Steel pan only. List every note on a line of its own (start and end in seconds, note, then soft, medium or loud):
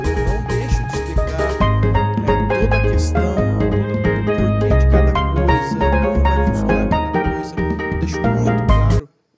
0.08 0.13 G#5 soft
0.14 0.20 G#5 medium
0.22 0.28 G#5 soft
0.30 0.36 G#5 medium
0.38 0.43 G#5 soft
0.46 0.51 G#5 medium
0.53 0.59 G#5 soft
0.61 0.67 G#5 medium
0.69 0.74 G#5 soft
0.75 0.81 G#5 medium
0.84 0.89 G#5 medium
0.90 0.96 G#5 medium
0.97 1.03 G#5 medium
1.17 1.37 G#4 medium
1.17 1.38 D#5 medium
1.39 1.59 G4 medium
1.39 1.60 D#5 medium
1.61 1.92 D#5 medium
1.61 1.96 C6 loud
1.95 2.25 C#5 medium
1.95 2.27 A#5 medium
2.28 2.48 C#5 medium
2.28 2.51 A#5 medium
2.50 2.70 C5 medium
2.50 2.70 G#5 medium
2.71 3.13 C5 medium
2.71 3.13 G#5 medium
3.15 3.36 G#4 medium
3.15 3.38 F5 medium
3.37 3.79 G#4 medium
3.37 3.79 D#5 medium
4.71 4.92 G#4 medium
4.71 4.92 D#5 medium
4.94 5.04 G4 medium
4.94 5.04 D#5 medium
5.15 5.47 F5 medium
5.15 5.50 C6 loud
5.49 5.79 C#5 medium
5.49 5.79 A#5 medium
5.81 5.92 C#5 medium
5.81 5.93 A#5 loud
5.92 6.23 C5 medium
5.92 6.26 G#5 medium
6.25 6.67 C#5 medium
6.25 6.66 A#5 medium
6.69 6.90 C5 medium
6.69 6.92 G#5 medium
6.92 7.13 D#5 medium
6.92 7.13 A#5 loud
7.15 7.99 A#4 medium
7.15 7.99 G5 medium
8.24 8.45 A#4 medium
8.24 8.46 F5 medium
8.46 8.67 G#4 medium
8.46 8.70 F5 medium
8.69 8.99 D#5 medium
8.69 8.99 C6 loud